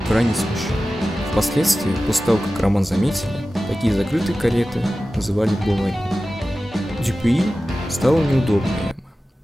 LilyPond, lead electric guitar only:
\new Staff \with { instrumentName = "Lead electric guitar" } { \time 4/4 \key g \major \tempo 4 = 188 <e e'>4 <g g'>4 <a a'>4 <g g'>8 <d' d''>8~ | <d' d''>4. r2 r8 | r4. <d' d''>4 r8 <e' e''>4 | <d' d''>8 <c' c''>8 <b b'>2~ <b b'>8 r8 |
r4. <g' g''>8 <g' g''>8 <fis' fis''>4 <e' e''>8 | <d' d''>8 <b b'>8 <d' d''>8 <c' c''>2 r8 | r4. <d' d''>4 r8 <e' e''>4 | }